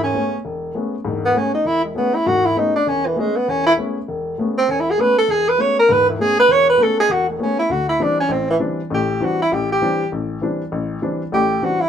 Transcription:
0.03 tenor saxophone C#4
0.14 grand piano G#3 A3 B3 C#4
0.45 grand piano E1
0.75 grand piano G#3 A3 B3 C#4
1.05 grand piano E1 G#2
1.25 tenor saxophone B3
1.35 grand piano G#3 A3 B3 C#4, tenor saxophone C#4
1.54 tenor saxophone D#4
1.65 grand piano E1, tenor saxophone E4
1.85 tenor saxophone G#3
1.95 grand piano G#3 A3 B3 C#4, tenor saxophone B3
2.15 tenor saxophone E4
2.26 grand piano E1 G#2, tenor saxophone F#4
2.45 tenor saxophone E4
2.56 grand piano G#3 A3 B3 C#4, tenor saxophone D#4
2.76 tenor saxophone D4
2.87 grand piano E1, tenor saxophone C#4
3.06 tenor saxophone E3
3.16 grand piano G#3 A3 B3 C#4, tenor saxophone G#3
3.37 tenor saxophone B3
3.48 grand piano E1, tenor saxophone C#4
3.66 tenor saxophone E4
3.77 grand piano G#3 A3 B3 C#4
4.08 grand piano E1
4.38 grand piano G#3 A3 B3 C#4
4.58 tenor saxophone C4
4.68 grand piano E1, tenor saxophone C#4
4.80 tenor saxophone E4
4.91 tenor saxophone G#4
4.98 grand piano G#3 A3 B3 C#4, tenor saxophone B4
5.18 tenor saxophone A4
5.28 grand piano E1, tenor saxophone G#4
5.49 tenor saxophone B4
5.58 grand piano G#3 A3 B3 C#4, tenor saxophone C#5
5.79 tenor saxophone A#4
5.89 grand piano E1 G#2, tenor saxophone B4
6.10 tenor saxophone E4
6.19 grand piano G#3 A3 B3 C#4, tenor saxophone G#4
6.39 tenor saxophone B4
6.48 grand piano E1, tenor saxophone C#5
6.70 tenor saxophone B4
6.78 grand piano G#3 A3 B3 C#4
6.82 tenor saxophone A4
7.00 tenor saxophone G#4
7.09 grand piano E1, tenor saxophone F#4
7.30 tenor saxophone A3
7.39 grand piano G#3 A3 B3 C#4, tenor saxophone C#4
7.59 tenor saxophone E4
7.69 grand piano D2, tenor saxophone F#4
7.89 tenor saxophone E4
8.00 grand piano E3 G3 C4 D4, tenor saxophone D4
8.20 tenor saxophone C#4
8.29 grand piano A1, tenor saxophone C4
8.50 tenor saxophone E3
8.59 grand piano E3 G3 C4 D4
8.90 grand piano A1 A2, tenor saxophone G4
9.20 grand piano E3 G3 C4 D4, tenor saxophone F#4
9.42 tenor saxophone E4
9.52 grand piano A1, tenor saxophone G4
9.72 tenor saxophone G4
9.82 grand piano E3 G3 C4 D4
10.12 grand piano A1
10.41 grand piano E3 G3 C4 D4
10.72 grand piano A1
11.02 grand piano E3 G3 C4 D4
11.32 grand piano A1 A2, tenor saxophone G4
11.62 grand piano E3 G3 C4 D4, tenor saxophone F#4
11.81 tenor saxophone E4

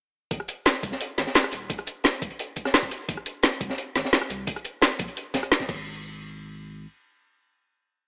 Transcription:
0.31 sub bass G#1, kick, closed hi-hat
0.40 cross-stick
0.48 closed hi-hat, shaker
0.65 snare, closed hi-hat
0.74 closed hi-hat, shaker
0.83 sub bass C2, kick, closed hi-hat, shaker
0.92 snare
1.01 closed hi-hat
1.18 sub bass G#1, snare, closed hi-hat, shaker
1.27 snare, shaker
1.35 snare, closed hi-hat
1.44 cross-stick
1.52 sub bass D#1, closed hi-hat, open hi-hat, shaker
1.70 sub bass D#1, kick, closed hi-hat
1.78 cross-stick, closed hi-hat
1.87 closed hi-hat, shaker
2.04 snare, closed hi-hat
2.13 closed hi-hat, shaker
2.22 sub bass G1, kick, closed hi-hat, shaker
2.30 closed hi-hat
2.39 closed hi-hat
2.56 kick, closed hi-hat, shaker
2.65 cross-stick, snare, shaker
2.74 snare, closed hi-hat
2.83 kick
2.91 closed hi-hat, open hi-hat, shaker
3.09 sub bass G#1, kick, closed hi-hat
3.17 cross-stick
3.26 closed hi-hat, shaker
3.43 snare, closed hi-hat
3.52 closed hi-hat, shaker
3.61 sub bass C2, kick, closed hi-hat, shaker
3.70 snare
3.78 closed hi-hat
3.96 sub bass G#1, snare, closed hi-hat, shaker
4.04 snare, shaker
4.13 snare, closed hi-hat
4.22 cross-stick
4.30 sub bass C2, closed hi-hat, open hi-hat, shaker
4.47 sub bass F#1, kick, closed hi-hat
4.56 cross-stick, closed hi-hat
4.64 closed hi-hat, shaker
4.82 snare, closed hi-hat
4.91 closed hi-hat, shaker
4.99 sub bass A#1, kick, closed hi-hat, shaker
5.08 closed hi-hat
5.17 closed hi-hat
5.34 kick, snare, closed hi-hat, shaker
5.43 cross-stick, closed hi-hat, shaker
5.52 snare, closed hi-hat
5.60 kick, snare
5.69 sub bass G#1, kick, crash

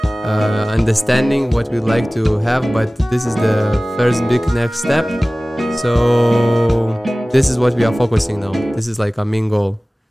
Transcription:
Already playing: melodica D#5
0.04 bassoon G#2, kick, closed hi-hat
0.39 bassoon F#2, clean electric guitar G#3 B3 D#4, upright piano D#4 G#4 B4 D#5, closed hi-hat
0.65 closed hi-hat
0.78 bassoon G#2, kick, cross-stick, closed hi-hat
1.01 muted clean electric guitar stroke
1.14 bassoon B2, clean electric guitar G#3 B3 D#4, upright piano D#4 G#4 B4 D#5, closed hi-hat
1.39 closed hi-hat
1.51 bassoon C#2, kick, closed hi-hat
1.87 bassoon D#2, clean electric guitar G#3 C#4 E4, upright piano E4 G#4 C#5 E5, closed hi-hat
2.12 closed hi-hat
2.25 bassoon E2, kick, cross-stick, closed hi-hat
2.62 bassoon D2, clean electric guitar G#3 C#4 E4, upright piano E4 G#4 C#5 E5, closed hi-hat
2.87 muted clean electric guitar stroke, closed hi-hat
3.00 melodica F#4, kick, closed hi-hat
3.25 bassoon D#2
3.36 bassoon F#2, clean electric guitar F#3 A#3 D#4, upright piano D#4 F#4 A#4 D#5, melodica G#4, closed hi-hat
3.60 closed hi-hat
3.73 bassoon F#2, kick, cross-stick, closed hi-hat
3.97 muted clean electric guitar stroke
4.10 bassoon E2, clean electric guitar F#3 A#3 D#4, upright piano D#4 F#4 A#4 D#5, closed hi-hat
4.35 closed hi-hat
4.48 melodica A#4, kick, closed hi-hat
4.84 bassoon F#2, clean electric guitar F#3 A#3 D#4, upright piano D#4 F#4 A#4 D#5, closed hi-hat
5.08 clean electric guitar F#3 A#3 D#4, closed hi-hat
5.18 melodica D#5, kick, closed hi-hat
5.22 bassoon D#2, melodica C#5, cross-stick
5.57 clean electric guitar F#3 A#3 D#4, upright piano D#4 F#4 A#4 D#5, melodica D#5, cross-stick, closed hi-hat
5.83 closed hi-hat
5.96 bassoon G#2, kick, closed hi-hat
6.31 bassoon F#2, clean electric guitar G#3 B3 D#4, upright piano D#4 G#4 B4 D#5, closed hi-hat
6.56 closed hi-hat
6.69 bassoon G#2, kick, cross-stick, closed hi-hat
6.92 muted clean electric guitar stroke
7.05 bassoon B2, clean electric guitar G#3 B3 D#4, upright piano D#4 G#4 B4 D#5, closed hi-hat
7.30 closed hi-hat
7.43 bassoon C#2, kick, closed hi-hat
7.79 bassoon D#2, clean electric guitar G#3 C#4 E4, upright piano E4 G#4 C#5 E5, closed hi-hat
8.04 closed hi-hat
8.16 bassoon E2, kick, cross-stick, closed hi-hat
8.53 bassoon D2, clean electric guitar G#3 C#4 E4, upright piano E4 G#4 C#5 E5, cross-stick, closed hi-hat

